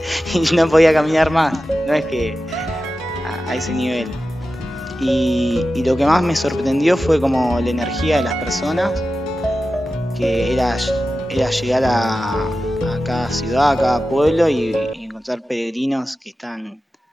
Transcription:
Already playing: E2 E3 G#4 B4
0.07 E4
0.25 G#3 B3
0.57 E4
0.72 B2
1.04 B3
1.21 E2 E3 C#4
1.54 C#4
1.69 D#2 A3 C#4 C#5
2.02 C#4
2.19 E2 E3
2.50 C#4 F#5
2.67 F#2 F#3 A4 E5
2.84 C#5
2.98 A4 B4
3.16 C#4 F#4 G#4
3.30 F#4
3.46 F#4 A4
3.66 G#3
3.94 A3
4.12 B1 B2 B4
4.44 F#4
4.60 C#2 F#3 D#4
4.91 F#4
5.08 D#2 B2 C#5
5.37 D#4
5.56 E2 E3 B4
5.87 E4
6.05 G#3
6.34 G#4
6.53 B2 G#4
6.84 G#4
7.01 E2 E3 A4
7.34 C#4
7.50 D#2 A3
7.81 C#5 F#5
7.98 E2 E3 C#5
8.15 E5
8.31 F#5
8.46 F#2 F#3 C#4 F#4 A4
8.77 A4 C#5
8.94 D#2 C#4
9.26 A4
9.43 C#2 C#3 E5
9.74 D#5
9.91 B1 B2
10.22 F#4 C#5
10.39 F#3 B4
10.70 D#4
10.78 F#4
10.88 C#3 C#5
11.19 B2
11.36 A1 A2 B4
11.67 E4
11.84 G#1 A3 E4 A4 C#5
12.15 A4
12.31 F#1 E3 E4 A4 C#5
12.63 A4
12.81 E1 E3 B4
13.12 E4
13.29 G#3 E4 G#4 B4
13.60 G#4
13.78 B2 E4 G#4 B4 C#5
14.26 A1 A2 B4
14.57 E4 A4
14.73 A3 E4 A4 C#5

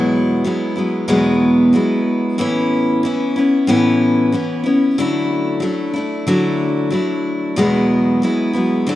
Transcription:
Already playing: E2 B2 F#3 G#3 B3 E4
0.44 F#3 G#3 B3 E4
0.76 F#3 G#3 B3 E4
1.08 E2 B2 F#3 G#3 B3 E4
1.73 F#3 G#3 B3 E4
2.38 A2 E3 B3 C#4 E4
3.03 E3 B3 C#4 E4
3.36 B3 C#4 E4
3.67 A2 E3 B3 C#4 E4
4.32 E3 B3 C#4 E4
4.64 B3 C#4 E4
4.98 D3 F#3 A3 D4 E4
5.60 F#3 A3 D4 E4
5.93 D4 E4
5.98 A3
6.27 D3 F#3 A3 D4 E4
6.90 F#3 A3 D4 E4
7.56 E2 B2 F#3 G#3 B3 E4
8.22 F#3 G#3 B3 E4
8.53 F#3 G#3 B3 E4
8.87 D3 F#3 A3 D4 E4

